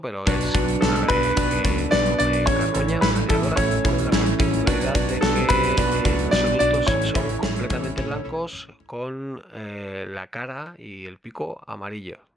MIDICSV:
0, 0, Header, 1, 6, 480
1, 0, Start_track
1, 0, Key_signature, 2, "minor"
1, 0, Tempo, 550459
1, 235, Time_signature, 4, 2, 24, 8
1, 10448, End_track
2, 0, Start_track
2, 0, Title_t, "Grand piano"
2, 0, Program_c, 0, 0
2, 703, Note_on_c, 0, 69, 81
2, 945, Note_on_c, 0, 71, 110
2, 956, Note_off_c, 0, 69, 0
2, 1396, Note_off_c, 0, 71, 0
2, 1664, Note_on_c, 0, 74, 102
2, 1892, Note_off_c, 0, 74, 0
2, 1905, Note_on_c, 0, 74, 99
2, 2132, Note_off_c, 0, 74, 0
2, 2143, Note_on_c, 0, 73, 91
2, 2595, Note_off_c, 0, 73, 0
2, 2626, Note_on_c, 0, 71, 84
2, 2681, Note_off_c, 0, 71, 0
2, 2866, Note_on_c, 0, 69, 78
2, 2921, Note_off_c, 0, 69, 0
2, 3103, Note_on_c, 0, 73, 80
2, 3794, Note_off_c, 0, 73, 0
2, 4543, Note_on_c, 0, 69, 86
2, 4784, Note_on_c, 0, 71, 114
2, 4796, Note_off_c, 0, 69, 0
2, 5235, Note_off_c, 0, 71, 0
2, 5505, Note_on_c, 0, 74, 99
2, 5734, Note_off_c, 0, 74, 0
2, 5747, Note_on_c, 0, 74, 97
2, 5973, Note_off_c, 0, 74, 0
2, 5987, Note_on_c, 0, 73, 90
2, 7396, Note_off_c, 0, 73, 0
2, 10448, End_track
3, 0, Start_track
3, 0, Title_t, "Synth keys"
3, 0, Program_c, 1, 88
3, 229, Note_on_c, 1, 62, 98
3, 232, Note_on_c, 1, 66, 89
3, 234, Note_on_c, 1, 47, 65
3, 236, Note_on_c, 1, 71, 93
3, 240, Note_on_c, 1, 74, 105
3, 388, Control_c, 1, 64, 127
3, 389, Note_off_c, 1, 62, 0
3, 391, Note_off_c, 1, 66, 0
3, 392, Note_off_c, 1, 71, 0
3, 394, Note_off_c, 1, 74, 0
3, 467, Note_on_c, 1, 62, 76
3, 471, Note_on_c, 1, 66, 74
3, 475, Note_on_c, 1, 71, 73
3, 478, Note_on_c, 1, 74, 84
3, 628, Note_off_c, 1, 62, 0
3, 630, Note_off_c, 1, 66, 0
3, 632, Note_off_c, 1, 71, 0
3, 633, Note_off_c, 1, 74, 0
3, 708, Note_on_c, 1, 62, 65
3, 712, Note_on_c, 1, 66, 60
3, 716, Note_on_c, 1, 71, 58
3, 718, Note_on_c, 1, 74, 71
3, 869, Note_off_c, 1, 62, 0
3, 870, Note_off_c, 1, 66, 0
3, 872, Note_off_c, 1, 71, 0
3, 873, Note_off_c, 1, 74, 0
3, 919, Note_off_c, 1, 47, 0
3, 948, Note_on_c, 1, 62, 66
3, 952, Note_on_c, 1, 66, 59
3, 955, Note_on_c, 1, 71, 63
3, 958, Note_on_c, 1, 74, 72
3, 1109, Note_off_c, 1, 62, 0
3, 1110, Note_off_c, 1, 66, 0
3, 1112, Note_off_c, 1, 71, 0
3, 1113, Note_off_c, 1, 74, 0
3, 1186, Note_on_c, 1, 62, 86
3, 1189, Note_on_c, 1, 66, 77
3, 1193, Note_on_c, 1, 71, 81
3, 1197, Note_on_c, 1, 74, 100
3, 1348, Note_off_c, 1, 62, 0
3, 1349, Note_off_c, 1, 66, 0
3, 1351, Note_off_c, 1, 71, 0
3, 1353, Note_off_c, 1, 74, 0
3, 1427, Note_on_c, 1, 62, 67
3, 1430, Note_on_c, 1, 66, 61
3, 1434, Note_on_c, 1, 71, 59
3, 1437, Note_on_c, 1, 74, 73
3, 1588, Note_off_c, 1, 62, 0
3, 1590, Note_off_c, 1, 66, 0
3, 1591, Note_off_c, 1, 71, 0
3, 1593, Note_off_c, 1, 74, 0
3, 1667, Note_on_c, 1, 62, 67
3, 1668, Note_on_c, 1, 66, 62
3, 1672, Note_on_c, 1, 71, 64
3, 1675, Note_on_c, 1, 74, 79
3, 1828, Note_off_c, 1, 62, 0
3, 1829, Note_off_c, 1, 66, 0
3, 1831, Note_off_c, 1, 71, 0
3, 1832, Note_off_c, 1, 74, 0
3, 1907, Note_on_c, 1, 62, 67
3, 1909, Note_on_c, 1, 66, 60
3, 1913, Note_on_c, 1, 71, 64
3, 1917, Note_on_c, 1, 74, 71
3, 2068, Note_off_c, 1, 62, 0
3, 2069, Note_off_c, 1, 66, 0
3, 2071, Note_off_c, 1, 71, 0
3, 2073, Note_off_c, 1, 74, 0
3, 2146, Note_on_c, 1, 61, 86
3, 2150, Note_on_c, 1, 64, 81
3, 2151, Note_on_c, 1, 45, 57
3, 2153, Note_on_c, 1, 69, 78
3, 2157, Note_on_c, 1, 73, 93
3, 2167, Control_c, 1, 64, 0
3, 2308, Note_off_c, 1, 61, 0
3, 2310, Note_off_c, 1, 64, 0
3, 2311, Note_off_c, 1, 69, 0
3, 2313, Note_off_c, 1, 73, 0
3, 2338, Control_c, 1, 64, 127
3, 2386, Note_on_c, 1, 61, 70
3, 2390, Note_on_c, 1, 64, 65
3, 2394, Note_on_c, 1, 69, 66
3, 2397, Note_on_c, 1, 73, 77
3, 2548, Note_off_c, 1, 61, 0
3, 2550, Note_off_c, 1, 64, 0
3, 2551, Note_off_c, 1, 69, 0
3, 2553, Note_off_c, 1, 73, 0
3, 2628, Note_on_c, 1, 61, 65
3, 2631, Note_on_c, 1, 64, 60
3, 2635, Note_on_c, 1, 69, 63
3, 2638, Note_on_c, 1, 73, 74
3, 2788, Note_off_c, 1, 61, 0
3, 2790, Note_off_c, 1, 64, 0
3, 2792, Note_off_c, 1, 69, 0
3, 2793, Note_off_c, 1, 73, 0
3, 2838, Note_off_c, 1, 45, 0
3, 2868, Note_on_c, 1, 61, 65
3, 2871, Note_on_c, 1, 64, 65
3, 2874, Note_on_c, 1, 69, 64
3, 2878, Note_on_c, 1, 76, 77
3, 3029, Note_off_c, 1, 61, 0
3, 3030, Note_off_c, 1, 64, 0
3, 3032, Note_off_c, 1, 69, 0
3, 3033, Note_off_c, 1, 76, 0
3, 3108, Note_on_c, 1, 61, 88
3, 3111, Note_on_c, 1, 64, 78
3, 3115, Note_on_c, 1, 69, 81
3, 3118, Note_on_c, 1, 73, 99
3, 3268, Note_off_c, 1, 61, 0
3, 3270, Note_off_c, 1, 64, 0
3, 3272, Note_off_c, 1, 69, 0
3, 3273, Note_off_c, 1, 73, 0
3, 3347, Note_on_c, 1, 61, 65
3, 3351, Note_on_c, 1, 64, 63
3, 3353, Note_on_c, 1, 69, 62
3, 3358, Note_on_c, 1, 73, 78
3, 3508, Note_off_c, 1, 61, 0
3, 3510, Note_off_c, 1, 64, 0
3, 3511, Note_off_c, 1, 69, 0
3, 3513, Note_off_c, 1, 73, 0
3, 3586, Note_on_c, 1, 61, 71
3, 3589, Note_on_c, 1, 64, 63
3, 3593, Note_on_c, 1, 69, 61
3, 3597, Note_on_c, 1, 73, 75
3, 3748, Note_off_c, 1, 61, 0
3, 3749, Note_off_c, 1, 64, 0
3, 3751, Note_off_c, 1, 69, 0
3, 3753, Note_off_c, 1, 73, 0
3, 3825, Note_on_c, 1, 61, 79
3, 3828, Note_on_c, 1, 64, 78
3, 3832, Note_on_c, 1, 69, 72
3, 3835, Note_on_c, 1, 73, 89
3, 3987, Note_off_c, 1, 61, 0
3, 3989, Note_off_c, 1, 64, 0
3, 3991, Note_off_c, 1, 69, 0
3, 3992, Note_off_c, 1, 73, 0
3, 4068, Note_on_c, 1, 62, 100
3, 4071, Note_on_c, 1, 66, 94
3, 4073, Note_on_c, 1, 47, 72
3, 4074, Note_on_c, 1, 71, 97
3, 4078, Note_on_c, 1, 74, 108
3, 4085, Control_c, 1, 64, 0
3, 4229, Note_off_c, 1, 62, 0
3, 4230, Note_off_c, 1, 66, 0
3, 4232, Note_off_c, 1, 71, 0
3, 4232, Control_c, 1, 64, 127
3, 4233, Note_off_c, 1, 74, 0
3, 4308, Note_on_c, 1, 62, 80
3, 4310, Note_on_c, 1, 66, 77
3, 4314, Note_on_c, 1, 71, 78
3, 4317, Note_on_c, 1, 74, 89
3, 4469, Note_off_c, 1, 62, 0
3, 4470, Note_off_c, 1, 66, 0
3, 4472, Note_off_c, 1, 71, 0
3, 4473, Note_off_c, 1, 74, 0
3, 4549, Note_on_c, 1, 62, 68
3, 4552, Note_on_c, 1, 66, 61
3, 4555, Note_on_c, 1, 71, 64
3, 4559, Note_on_c, 1, 74, 73
3, 4709, Note_off_c, 1, 62, 0
3, 4711, Note_off_c, 1, 66, 0
3, 4712, Note_off_c, 1, 71, 0
3, 4714, Note_off_c, 1, 74, 0
3, 4759, Note_off_c, 1, 47, 0
3, 4789, Note_on_c, 1, 62, 70
3, 4794, Note_on_c, 1, 66, 65
3, 4797, Note_on_c, 1, 71, 64
3, 4800, Note_on_c, 1, 74, 78
3, 4949, Note_off_c, 1, 62, 0
3, 4951, Note_off_c, 1, 66, 0
3, 4953, Note_off_c, 1, 71, 0
3, 4954, Note_off_c, 1, 74, 0
3, 5027, Note_on_c, 1, 62, 87
3, 5031, Note_on_c, 1, 66, 78
3, 5034, Note_on_c, 1, 71, 82
3, 5038, Note_on_c, 1, 74, 98
3, 5188, Note_off_c, 1, 62, 0
3, 5190, Note_off_c, 1, 66, 0
3, 5192, Note_off_c, 1, 71, 0
3, 5194, Note_off_c, 1, 74, 0
3, 5267, Note_on_c, 1, 62, 67
3, 5271, Note_on_c, 1, 66, 65
3, 5274, Note_on_c, 1, 71, 63
3, 5277, Note_on_c, 1, 74, 78
3, 5428, Note_off_c, 1, 62, 0
3, 5430, Note_off_c, 1, 66, 0
3, 5432, Note_off_c, 1, 71, 0
3, 5433, Note_off_c, 1, 74, 0
3, 5510, Note_on_c, 1, 62, 67
3, 5514, Note_on_c, 1, 66, 64
3, 5517, Note_on_c, 1, 71, 60
3, 5521, Note_on_c, 1, 74, 74
3, 5670, Note_off_c, 1, 62, 0
3, 5671, Note_off_c, 1, 66, 0
3, 5673, Note_off_c, 1, 71, 0
3, 5675, Note_off_c, 1, 74, 0
3, 5749, Note_on_c, 1, 62, 65
3, 5753, Note_on_c, 1, 66, 64
3, 5755, Note_on_c, 1, 71, 64
3, 5760, Note_on_c, 1, 74, 76
3, 5909, Note_off_c, 1, 62, 0
3, 5911, Note_off_c, 1, 66, 0
3, 5912, Note_off_c, 1, 71, 0
3, 5915, Note_off_c, 1, 74, 0
3, 5987, Note_on_c, 1, 61, 83
3, 5991, Note_on_c, 1, 64, 82
3, 5992, Note_on_c, 1, 45, 56
3, 5995, Note_on_c, 1, 69, 75
3, 5997, Note_on_c, 1, 73, 91
3, 6006, Control_c, 1, 64, 0
3, 6141, Control_c, 1, 64, 127
3, 6148, Note_off_c, 1, 61, 0
3, 6150, Note_off_c, 1, 64, 0
3, 6152, Note_off_c, 1, 69, 0
3, 6153, Note_off_c, 1, 73, 0
3, 6227, Note_on_c, 1, 61, 73
3, 6230, Note_on_c, 1, 64, 65
3, 6235, Note_on_c, 1, 69, 60
3, 6237, Note_on_c, 1, 76, 77
3, 6388, Note_off_c, 1, 61, 0
3, 6390, Note_off_c, 1, 64, 0
3, 6392, Note_off_c, 1, 69, 0
3, 6393, Note_off_c, 1, 76, 0
3, 6467, Note_on_c, 1, 61, 64
3, 6470, Note_on_c, 1, 64, 60
3, 6473, Note_on_c, 1, 69, 59
3, 6478, Note_on_c, 1, 73, 75
3, 6628, Note_off_c, 1, 61, 0
3, 6629, Note_off_c, 1, 64, 0
3, 6631, Note_off_c, 1, 69, 0
3, 6633, Note_off_c, 1, 73, 0
3, 6679, Note_off_c, 1, 45, 0
3, 6708, Note_on_c, 1, 61, 82
3, 6711, Note_on_c, 1, 64, 77
3, 6714, Note_on_c, 1, 69, 76
3, 6717, Note_on_c, 1, 73, 92
3, 6868, Note_off_c, 1, 61, 0
3, 6870, Note_off_c, 1, 64, 0
3, 6871, Note_off_c, 1, 69, 0
3, 6873, Note_off_c, 1, 73, 0
3, 6948, Note_on_c, 1, 61, 100
3, 6950, Note_on_c, 1, 64, 99
3, 6954, Note_on_c, 1, 69, 95
3, 6958, Note_on_c, 1, 73, 109
3, 7108, Note_off_c, 1, 61, 0
3, 7109, Note_off_c, 1, 64, 0
3, 7112, Note_off_c, 1, 69, 0
3, 7114, Note_off_c, 1, 73, 0
3, 7184, Note_on_c, 1, 61, 79
3, 7189, Note_on_c, 1, 64, 71
3, 7193, Note_on_c, 1, 69, 75
3, 7196, Note_on_c, 1, 73, 86
3, 7347, Note_off_c, 1, 61, 0
3, 7349, Note_off_c, 1, 64, 0
3, 7351, Note_off_c, 1, 69, 0
3, 7352, Note_off_c, 1, 73, 0
3, 7426, Note_on_c, 1, 61, 85
3, 7428, Note_on_c, 1, 64, 77
3, 7432, Note_on_c, 1, 69, 73
3, 7436, Note_on_c, 1, 73, 91
3, 7587, Note_off_c, 1, 61, 0
3, 7588, Note_off_c, 1, 64, 0
3, 7591, Note_off_c, 1, 69, 0
3, 7592, Note_off_c, 1, 73, 0
3, 7667, Note_on_c, 1, 61, 79
3, 7671, Note_on_c, 1, 64, 73
3, 7674, Note_on_c, 1, 69, 73
3, 7677, Note_on_c, 1, 73, 85
3, 7828, Note_off_c, 1, 61, 0
3, 7830, Note_off_c, 1, 64, 0
3, 7831, Note_off_c, 1, 69, 0
3, 7833, Note_off_c, 1, 73, 0
3, 7926, Control_c, 1, 64, 0
3, 10448, End_track
4, 0, Start_track
4, 0, Title_t, "Clean electric guitar"
4, 0, Program_c, 2, 27
4, 234, Note_on_c, 2, 54, 74
4, 464, Note_off_c, 2, 54, 0
4, 475, Note_on_c, 2, 54, 49
4, 713, Note_on_c, 2, 59, 58
4, 943, Note_off_c, 2, 54, 0
4, 953, Note_on_c, 2, 54, 54
4, 1182, Note_off_c, 2, 59, 0
4, 1193, Note_on_c, 2, 59, 59
4, 1421, Note_off_c, 2, 54, 0
4, 1432, Note_on_c, 2, 54, 52
4, 1662, Note_off_c, 2, 59, 0
4, 1673, Note_on_c, 2, 59, 61
4, 1913, Note_on_c, 2, 62, 59
4, 2150, Note_off_c, 2, 54, 0
4, 2153, Note_on_c, 2, 52, 76
4, 2202, Note_off_c, 2, 59, 0
4, 2202, Note_off_c, 2, 62, 0
4, 2383, Note_off_c, 2, 52, 0
4, 2393, Note_on_c, 2, 52, 51
4, 2633, Note_on_c, 2, 57, 59
4, 2864, Note_off_c, 2, 52, 0
4, 2875, Note_on_c, 2, 52, 56
4, 3104, Note_off_c, 2, 57, 0
4, 3115, Note_on_c, 2, 57, 59
4, 3343, Note_off_c, 2, 52, 0
4, 3353, Note_on_c, 2, 52, 55
4, 3583, Note_off_c, 2, 57, 0
4, 3594, Note_on_c, 2, 57, 64
4, 3834, Note_on_c, 2, 61, 64
4, 4071, Note_off_c, 2, 52, 0
4, 4074, Note_on_c, 2, 54, 76
4, 4122, Note_off_c, 2, 57, 0
4, 4122, Note_off_c, 2, 61, 0
4, 4303, Note_off_c, 2, 54, 0
4, 4314, Note_on_c, 2, 54, 52
4, 4553, Note_on_c, 2, 59, 61
4, 4784, Note_off_c, 2, 54, 0
4, 4795, Note_on_c, 2, 54, 59
4, 5025, Note_off_c, 2, 59, 0
4, 5036, Note_on_c, 2, 59, 59
4, 5264, Note_off_c, 2, 54, 0
4, 5274, Note_on_c, 2, 54, 54
4, 5505, Note_off_c, 2, 59, 0
4, 5515, Note_on_c, 2, 59, 61
4, 5754, Note_on_c, 2, 62, 64
4, 5990, Note_off_c, 2, 54, 0
4, 5993, Note_on_c, 2, 52, 81
4, 6042, Note_off_c, 2, 62, 0
4, 6043, Note_off_c, 2, 59, 0
4, 6232, Note_off_c, 2, 52, 0
4, 6235, Note_on_c, 2, 52, 54
4, 6474, Note_on_c, 2, 57, 61
4, 6712, Note_off_c, 2, 52, 0
4, 6716, Note_on_c, 2, 52, 54
4, 6951, Note_off_c, 2, 57, 0
4, 6955, Note_on_c, 2, 57, 56
4, 7192, Note_off_c, 2, 52, 0
4, 7195, Note_on_c, 2, 52, 53
4, 7430, Note_off_c, 2, 57, 0
4, 7433, Note_on_c, 2, 57, 57
4, 7674, Note_on_c, 2, 61, 58
4, 8398, Note_off_c, 2, 57, 0
4, 8398, Note_off_c, 2, 61, 0
4, 8399, Note_off_c, 2, 52, 0
4, 10448, End_track
5, 0, Start_track
5, 0, Title_t, "Fretless electric bass"
5, 0, Program_c, 3, 35
5, 235, Note_on_c, 3, 35, 91
5, 408, Note_off_c, 3, 35, 0
5, 475, Note_on_c, 3, 35, 89
5, 648, Note_off_c, 3, 35, 0
5, 715, Note_on_c, 3, 35, 97
5, 887, Note_off_c, 3, 35, 0
5, 958, Note_on_c, 3, 35, 77
5, 1129, Note_off_c, 3, 35, 0
5, 1195, Note_on_c, 3, 35, 90
5, 1368, Note_off_c, 3, 35, 0
5, 1435, Note_on_c, 3, 37, 80
5, 1608, Note_off_c, 3, 37, 0
5, 1675, Note_on_c, 3, 35, 90
5, 1847, Note_off_c, 3, 35, 0
5, 1916, Note_on_c, 3, 35, 90
5, 2155, Note_off_c, 3, 35, 0
5, 2155, Note_on_c, 3, 33, 98
5, 2327, Note_off_c, 3, 33, 0
5, 2394, Note_on_c, 3, 33, 80
5, 2567, Note_off_c, 3, 33, 0
5, 2633, Note_on_c, 3, 33, 90
5, 2806, Note_off_c, 3, 33, 0
5, 2877, Note_on_c, 3, 33, 87
5, 3049, Note_off_c, 3, 33, 0
5, 3116, Note_on_c, 3, 33, 95
5, 3288, Note_off_c, 3, 33, 0
5, 3355, Note_on_c, 3, 35, 78
5, 3528, Note_off_c, 3, 35, 0
5, 3592, Note_on_c, 3, 33, 95
5, 3766, Note_off_c, 3, 33, 0
5, 3834, Note_on_c, 3, 33, 95
5, 4007, Note_off_c, 3, 33, 0
5, 4074, Note_on_c, 3, 35, 92
5, 4247, Note_off_c, 3, 35, 0
5, 4317, Note_on_c, 3, 35, 94
5, 4489, Note_off_c, 3, 35, 0
5, 4551, Note_on_c, 3, 35, 100
5, 4725, Note_off_c, 3, 35, 0
5, 4797, Note_on_c, 3, 35, 83
5, 4969, Note_off_c, 3, 35, 0
5, 5037, Note_on_c, 3, 35, 96
5, 5209, Note_off_c, 3, 35, 0
5, 5276, Note_on_c, 3, 37, 81
5, 5448, Note_off_c, 3, 37, 0
5, 5513, Note_on_c, 3, 35, 94
5, 5686, Note_off_c, 3, 35, 0
5, 5755, Note_on_c, 3, 35, 87
5, 5927, Note_off_c, 3, 35, 0
5, 5996, Note_on_c, 3, 33, 96
5, 6168, Note_off_c, 3, 33, 0
5, 6236, Note_on_c, 3, 33, 88
5, 6408, Note_off_c, 3, 33, 0
5, 6474, Note_on_c, 3, 33, 99
5, 6647, Note_off_c, 3, 33, 0
5, 6718, Note_on_c, 3, 33, 90
5, 6889, Note_off_c, 3, 33, 0
5, 6956, Note_on_c, 3, 33, 92
5, 7129, Note_off_c, 3, 33, 0
5, 7195, Note_on_c, 3, 35, 85
5, 7368, Note_off_c, 3, 35, 0
5, 7436, Note_on_c, 3, 33, 98
5, 7608, Note_off_c, 3, 33, 0
5, 7676, Note_on_c, 3, 33, 93
5, 7848, Note_off_c, 3, 33, 0
5, 10448, End_track
6, 0, Start_track
6, 0, Title_t, "Drums"
6, 235, Note_on_c, 9, 36, 98
6, 235, Note_on_c, 9, 42, 75
6, 322, Note_off_c, 9, 36, 0
6, 322, Note_off_c, 9, 42, 0
6, 355, Note_on_c, 9, 42, 58
6, 443, Note_off_c, 9, 42, 0
6, 474, Note_on_c, 9, 42, 61
6, 476, Note_on_c, 9, 36, 84
6, 562, Note_off_c, 9, 42, 0
6, 563, Note_off_c, 9, 36, 0
6, 596, Note_on_c, 9, 42, 49
6, 683, Note_off_c, 9, 42, 0
6, 717, Note_on_c, 9, 38, 97
6, 804, Note_off_c, 9, 38, 0
6, 834, Note_on_c, 9, 42, 42
6, 921, Note_off_c, 9, 42, 0
6, 954, Note_on_c, 9, 42, 71
6, 957, Note_on_c, 9, 36, 78
6, 1041, Note_off_c, 9, 42, 0
6, 1044, Note_off_c, 9, 36, 0
6, 1073, Note_on_c, 9, 42, 49
6, 1160, Note_off_c, 9, 42, 0
6, 1193, Note_on_c, 9, 42, 74
6, 1196, Note_on_c, 9, 36, 80
6, 1280, Note_off_c, 9, 42, 0
6, 1283, Note_off_c, 9, 36, 0
6, 1316, Note_on_c, 9, 42, 50
6, 1403, Note_off_c, 9, 42, 0
6, 1435, Note_on_c, 9, 36, 81
6, 1435, Note_on_c, 9, 42, 62
6, 1522, Note_off_c, 9, 42, 0
6, 1523, Note_off_c, 9, 36, 0
6, 1554, Note_on_c, 9, 42, 43
6, 1641, Note_off_c, 9, 42, 0
6, 1675, Note_on_c, 9, 38, 94
6, 1762, Note_off_c, 9, 38, 0
6, 1795, Note_on_c, 9, 42, 41
6, 1882, Note_off_c, 9, 42, 0
6, 1916, Note_on_c, 9, 42, 75
6, 2003, Note_off_c, 9, 42, 0
6, 2034, Note_on_c, 9, 42, 42
6, 2121, Note_off_c, 9, 42, 0
6, 2154, Note_on_c, 9, 42, 83
6, 2155, Note_on_c, 9, 36, 98
6, 2241, Note_off_c, 9, 42, 0
6, 2242, Note_off_c, 9, 36, 0
6, 2275, Note_on_c, 9, 42, 55
6, 2362, Note_off_c, 9, 42, 0
6, 2394, Note_on_c, 9, 42, 63
6, 2481, Note_off_c, 9, 42, 0
6, 2514, Note_on_c, 9, 42, 48
6, 2602, Note_off_c, 9, 42, 0
6, 2635, Note_on_c, 9, 38, 105
6, 2723, Note_off_c, 9, 38, 0
6, 2752, Note_on_c, 9, 42, 43
6, 2839, Note_off_c, 9, 42, 0
6, 2873, Note_on_c, 9, 42, 64
6, 2877, Note_on_c, 9, 36, 82
6, 2960, Note_off_c, 9, 42, 0
6, 2964, Note_off_c, 9, 36, 0
6, 2993, Note_on_c, 9, 42, 51
6, 3081, Note_off_c, 9, 42, 0
6, 3114, Note_on_c, 9, 42, 81
6, 3116, Note_on_c, 9, 36, 75
6, 3201, Note_off_c, 9, 42, 0
6, 3204, Note_off_c, 9, 36, 0
6, 3236, Note_on_c, 9, 42, 47
6, 3324, Note_off_c, 9, 42, 0
6, 3355, Note_on_c, 9, 42, 62
6, 3356, Note_on_c, 9, 36, 76
6, 3442, Note_off_c, 9, 42, 0
6, 3443, Note_off_c, 9, 36, 0
6, 3475, Note_on_c, 9, 42, 46
6, 3562, Note_off_c, 9, 42, 0
6, 3595, Note_on_c, 9, 38, 96
6, 3683, Note_off_c, 9, 38, 0
6, 3716, Note_on_c, 9, 42, 41
6, 3803, Note_off_c, 9, 42, 0
6, 3834, Note_on_c, 9, 36, 86
6, 3836, Note_on_c, 9, 42, 77
6, 3921, Note_off_c, 9, 36, 0
6, 3923, Note_off_c, 9, 42, 0
6, 3955, Note_on_c, 9, 42, 41
6, 4042, Note_off_c, 9, 42, 0
6, 4075, Note_on_c, 9, 36, 103
6, 4075, Note_on_c, 9, 42, 83
6, 4162, Note_off_c, 9, 36, 0
6, 4162, Note_off_c, 9, 42, 0
6, 4195, Note_on_c, 9, 42, 55
6, 4282, Note_off_c, 9, 42, 0
6, 4315, Note_on_c, 9, 42, 64
6, 4316, Note_on_c, 9, 36, 82
6, 4402, Note_off_c, 9, 42, 0
6, 4404, Note_off_c, 9, 36, 0
6, 4436, Note_on_c, 9, 42, 48
6, 4523, Note_off_c, 9, 42, 0
6, 4557, Note_on_c, 9, 38, 112
6, 4644, Note_off_c, 9, 38, 0
6, 4673, Note_on_c, 9, 42, 45
6, 4760, Note_off_c, 9, 42, 0
6, 4793, Note_on_c, 9, 42, 70
6, 4797, Note_on_c, 9, 36, 78
6, 4880, Note_off_c, 9, 42, 0
6, 4885, Note_off_c, 9, 36, 0
6, 4914, Note_on_c, 9, 42, 48
6, 5001, Note_off_c, 9, 42, 0
6, 5034, Note_on_c, 9, 42, 82
6, 5037, Note_on_c, 9, 36, 85
6, 5122, Note_off_c, 9, 42, 0
6, 5124, Note_off_c, 9, 36, 0
6, 5158, Note_on_c, 9, 42, 52
6, 5245, Note_off_c, 9, 42, 0
6, 5276, Note_on_c, 9, 42, 59
6, 5277, Note_on_c, 9, 36, 83
6, 5363, Note_off_c, 9, 42, 0
6, 5364, Note_off_c, 9, 36, 0
6, 5396, Note_on_c, 9, 42, 47
6, 5483, Note_off_c, 9, 42, 0
6, 5516, Note_on_c, 9, 38, 99
6, 5604, Note_off_c, 9, 38, 0
6, 5637, Note_on_c, 9, 42, 39
6, 5724, Note_off_c, 9, 42, 0
6, 5757, Note_on_c, 9, 42, 81
6, 5844, Note_off_c, 9, 42, 0
6, 5877, Note_on_c, 9, 42, 42
6, 5964, Note_off_c, 9, 42, 0
6, 5996, Note_on_c, 9, 36, 107
6, 5997, Note_on_c, 9, 42, 77
6, 6084, Note_off_c, 9, 36, 0
6, 6084, Note_off_c, 9, 42, 0
6, 6118, Note_on_c, 9, 42, 56
6, 6205, Note_off_c, 9, 42, 0
6, 6236, Note_on_c, 9, 42, 64
6, 6237, Note_on_c, 9, 36, 85
6, 6323, Note_off_c, 9, 42, 0
6, 6324, Note_off_c, 9, 36, 0
6, 6358, Note_on_c, 9, 42, 48
6, 6445, Note_off_c, 9, 42, 0
6, 6478, Note_on_c, 9, 38, 111
6, 6565, Note_off_c, 9, 38, 0
6, 6594, Note_on_c, 9, 42, 43
6, 6681, Note_off_c, 9, 42, 0
6, 6714, Note_on_c, 9, 42, 67
6, 6718, Note_on_c, 9, 36, 81
6, 6801, Note_off_c, 9, 42, 0
6, 6805, Note_off_c, 9, 36, 0
6, 6833, Note_on_c, 9, 42, 52
6, 6920, Note_off_c, 9, 42, 0
6, 6956, Note_on_c, 9, 36, 79
6, 6956, Note_on_c, 9, 48, 48
6, 7043, Note_off_c, 9, 36, 0
6, 7043, Note_off_c, 9, 48, 0
6, 7076, Note_on_c, 9, 48, 48
6, 7163, Note_off_c, 9, 48, 0
6, 7434, Note_on_c, 9, 45, 75
6, 7521, Note_off_c, 9, 45, 0
6, 7675, Note_on_c, 9, 43, 91
6, 7762, Note_off_c, 9, 43, 0
6, 7795, Note_on_c, 9, 43, 72
6, 7882, Note_off_c, 9, 43, 0
6, 10448, End_track
0, 0, End_of_file